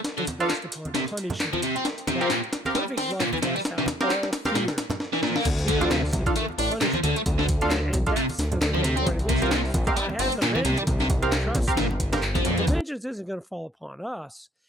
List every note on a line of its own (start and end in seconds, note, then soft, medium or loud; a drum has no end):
0.04 snare medium
0.04 closed hi-hat medium
0.04 closed hi-hat soft
0.18 0.24 D3 medium
0.18 closed hi-hat soft
0.27 closed hi-hat medium
0.27 high conga medium
0.40 0.49 D4 loud
0.40 0.49 F4 medium
0.40 0.49 A4 medium
0.40 0.49 F5 loud
0.40 closed hi-hat soft
0.50 snare medium
0.50 clap loud
0.50 closed hi-hat soft
0.50 closed hi-hat medium
0.62 closed hi-hat soft
0.72 closed hi-hat medium
0.85 closed hi-hat soft
0.85 high conga medium
0.95 1.03 C3 medium
0.95 snare medium
0.95 closed hi-hat medium
0.95 closed hi-hat soft
1.08 closed hi-hat soft
1.17 closed hi-hat medium
1.30 closed hi-hat soft
1.30 low conga medium
1.40 snare medium
1.40 clap loud
1.40 closed hi-hat soft
1.40 closed hi-hat medium
1.53 1.59 F3 medium
1.53 closed hi-hat soft
1.53 high conga medium
1.62 1.74 C3 medium
1.62 closed hi-hat medium
1.76 1.85 C4 medium
1.76 closed hi-hat soft
1.85 snare medium
1.85 closed hi-hat medium
1.85 closed hi-hat soft
1.98 closed hi-hat soft
2.07 2.20 C3 medium
2.07 snare medium
2.07 closed hi-hat medium
2.07 high conga medium
2.21 2.27 F3 medium
2.21 2.30 C4 loud
2.21 2.30 G4 medium
2.21 2.30 A#4 medium
2.21 2.30 F5 loud
2.21 closed hi-hat soft
2.30 2.39 A#2 loud
2.30 snare medium
2.30 clap loud
2.30 closed hi-hat medium
2.30 closed hi-hat soft
2.44 closed hi-hat soft
2.53 snare medium
2.53 closed hi-hat medium
2.65 2.71 C4 medium
2.65 2.71 G4 medium
2.65 2.71 A#4 medium
2.65 2.71 F5 loud
2.65 closed hi-hat soft
2.65 high conga medium
2.75 2.84 G3 medium
2.75 snare medium
2.75 closed hi-hat medium
2.75 closed hi-hat soft
2.88 closed hi-hat soft
2.98 3.10 C4 medium
2.98 snare medium
2.98 closed hi-hat medium
2.98 open hi-hat medium
3.11 closed hi-hat soft
3.20 3.29 A#2 loud
3.20 snare medium
3.20 clap loud
3.20 closed hi-hat medium
3.20 closed hi-hat soft
3.33 3.37 E3 medium
3.33 closed hi-hat soft
3.33 high conga medium
3.42 3.54 C3 medium
3.42 snare medium
3.42 closed hi-hat medium
3.55 3.59 G3 medium
3.55 closed hi-hat soft
3.65 snare medium
3.65 closed hi-hat medium
3.65 closed hi-hat soft
3.78 3.85 C3 medium
3.78 snare medium
3.78 closed hi-hat soft
3.86 snare loud
3.86 closed hi-hat medium
3.86 high conga medium
4.01 4.10 C4 loud
4.01 4.10 G4 medium
4.01 4.10 A#4 medium
4.01 4.10 F5 loud
4.01 snare medium
4.01 closed hi-hat soft
4.10 snare loud
4.10 clap loud
4.10 closed hi-hat soft
4.10 closed hi-hat medium
4.23 snare medium
4.23 closed hi-hat soft
4.33 snare loud
4.33 closed hi-hat medium
4.45 4.52 C4 medium
4.45 4.52 G4 medium
4.45 4.51 A#4 medium
4.45 4.51 F5 loud
4.45 snare medium
4.45 closed hi-hat soft
4.45 high conga medium
4.55 4.64 A#2 medium
4.55 snare loud
4.55 closed hi-hat soft
4.55 closed hi-hat medium
4.68 snare medium
4.68 closed hi-hat soft
4.78 snare loud
4.78 closed hi-hat medium
4.90 snare medium
4.90 closed hi-hat soft
4.90 low conga medium
5.00 snare medium
5.13 5.20 E3 medium
5.13 snare medium
5.23 5.35 A#2 medium
5.23 snare medium
5.36 5.46 A#3 medium
5.36 snare medium
5.45 6.10 D2 loud
5.45 kick loud
5.45 closed hi-hat medium
5.45 closed hi-hat soft
5.45 crash medium
5.45 high conga medium
5.58 closed hi-hat soft
5.68 5.81 D3 medium
5.68 kick medium
5.68 closed hi-hat medium
5.81 5.88 G3 medium
5.81 5.90 D4 medium
5.81 5.90 F4 medium
5.81 5.90 A4 medium
5.81 5.90 F5 loud
5.81 closed hi-hat soft
5.81 high conga medium
5.91 6.00 C3 loud
5.91 snare loud
5.91 clap loud
5.91 closed hi-hat medium
5.91 closed hi-hat soft
6.13 6.24 C2 medium
6.13 kick medium
6.13 closed hi-hat medium
6.13 high conga loud
6.26 6.32 D4 medium
6.26 6.32 F4 medium
6.26 6.32 A4 medium
6.26 6.32 F5 loud
6.26 kick loud
6.26 closed hi-hat soft
6.36 6.44 A3 medium
6.36 closed hi-hat medium
6.36 closed hi-hat soft
6.49 high conga medium
6.58 6.69 A1 loud
6.58 6.71 D4 medium
6.58 closed hi-hat medium
6.58 open hi-hat medium
6.71 closed hi-hat soft
6.81 6.90 C3 loud
6.81 snare loud
6.81 clap loud
6.81 closed hi-hat medium
6.81 closed hi-hat soft
6.94 6.98 F3 medium
6.94 high conga medium
7.04 7.14 D2 medium
7.04 7.15 D3 medium
7.04 closed hi-hat medium
7.16 7.20 A3 medium
7.16 closed hi-hat soft
7.26 7.91 D2 loud
7.26 kick loud
7.26 closed hi-hat medium
7.26 closed hi-hat soft
7.26 high conga medium
7.39 7.46 D3 medium
7.39 snare medium
7.49 kick loud
7.49 closed hi-hat medium
7.61 7.71 D4 loud
7.61 7.71 F4 medium
7.61 7.71 A4 medium
7.61 7.71 F5 loud
7.61 closed hi-hat soft
7.61 high conga medium
7.71 snare loud
7.71 clap loud
7.71 closed hi-hat soft
7.71 closed hi-hat medium
7.93 8.04 C2 loud
7.93 kick medium
7.93 closed hi-hat medium
7.93 high conga loud
8.06 8.12 D4 medium
8.06 8.12 F4 medium
8.06 8.12 A4 medium
8.06 8.12 F5 loud
8.06 kick loud
8.06 closed hi-hat soft
8.16 8.25 C3 medium
8.16 closed hi-hat soft
8.16 closed hi-hat medium
8.29 closed hi-hat soft
8.29 high conga medium
8.39 8.57 D2 medium
8.39 snare soft
8.39 closed hi-hat medium
8.52 closed hi-hat soft
8.52 low conga medium
8.61 9.03 D2 medium
8.61 snare loud
8.61 clap loud
8.61 closed hi-hat medium
8.61 closed hi-hat soft
8.74 8.81 F3 medium
8.74 high conga medium
8.84 8.96 C3 medium
8.84 closed hi-hat medium
8.97 9.07 C4 medium
8.97 closed hi-hat soft
9.06 9.71 C2 loud
9.06 kick loud
9.06 closed hi-hat soft
9.06 closed hi-hat medium
9.06 high conga loud
9.19 closed hi-hat soft
9.29 9.42 C3 medium
9.29 kick loud
9.29 closed hi-hat medium
9.42 9.48 F3 medium
9.42 9.51 C4 loud
9.42 9.51 G4 medium
9.42 9.51 A#4 medium
9.42 9.51 F5 loud
9.42 closed hi-hat soft
9.42 high conga medium
9.51 9.60 A#2 loud
9.51 snare loud
9.51 clap loud
9.51 closed hi-hat medium
9.51 closed hi-hat soft
9.74 9.84 A#1 loud
9.74 kick loud
9.74 closed hi-hat medium
9.74 high conga loud
9.87 9.93 C4 medium
9.87 9.93 G4 medium
9.87 9.93 A#4 medium
9.87 9.93 F5 loud
9.87 kick loud
9.87 closed hi-hat soft
9.97 10.05 G3 medium
9.97 closed hi-hat soft
9.97 closed hi-hat medium
10.10 high conga medium
10.19 10.30 G1 loud
10.19 10.32 C4 medium
10.19 closed hi-hat medium
10.19 open hi-hat medium
10.32 closed hi-hat soft
10.42 10.51 A#2 loud
10.42 snare loud
10.42 clap loud
10.42 closed hi-hat medium
10.42 closed hi-hat soft
10.55 10.59 E3 medium
10.55 high conga medium
10.64 10.75 C2 medium
10.64 10.76 C3 medium
10.64 closed hi-hat medium
10.77 10.82 G3 medium
10.77 closed hi-hat soft
10.87 11.52 C2 loud
10.87 kick loud
10.87 closed hi-hat soft
10.87 closed hi-hat medium
10.87 high conga medium
11.00 11.07 C3 medium
11.00 snare medium
11.10 kick loud
11.10 closed hi-hat medium
11.10 low conga medium
11.22 11.32 C4 loud
11.22 11.32 G4 medium
11.22 11.32 A#4 medium
11.22 11.32 F5 loud
11.22 closed hi-hat soft
11.22 high conga medium
11.32 snare loud
11.32 clap loud
11.32 closed hi-hat medium
11.32 closed hi-hat soft
11.55 11.65 A#1 loud
11.55 kick loud
11.55 closed hi-hat medium
11.55 high conga loud
11.67 11.73 C4 loud
11.67 11.73 G4 medium
11.67 11.73 A#4 medium
11.67 11.73 F5 loud
11.67 kick loud
11.67 closed hi-hat soft
11.77 12.42 G1 loud
11.77 11.86 A#2 medium
11.77 snare loud
11.77 closed hi-hat medium
11.77 closed hi-hat soft
11.91 high conga medium
12.00 kick medium
12.00 closed hi-hat medium
12.13 12.18 C4 loud
12.13 12.18 G4 medium
12.13 12.18 A#4 medium
12.13 12.18 F5 loud
12.13 snare loud
12.13 closed hi-hat soft
12.13 closed hi-hat medium
12.13 low conga medium
12.22 clap loud
12.22 closed hi-hat soft
12.35 12.44 F3 medium
12.35 kick medium
12.35 closed hi-hat medium
12.35 high conga loud
12.45 12.63 F2 medium
12.45 12.57 A#2 medium
12.45 closed hi-hat medium
12.58 12.64 E3 loud
12.58 closed hi-hat soft
12.67 12.81 D2 loud
12.67 kick loud
12.67 closed hi-hat soft
12.67 closed hi-hat medium
12.67 high conga loud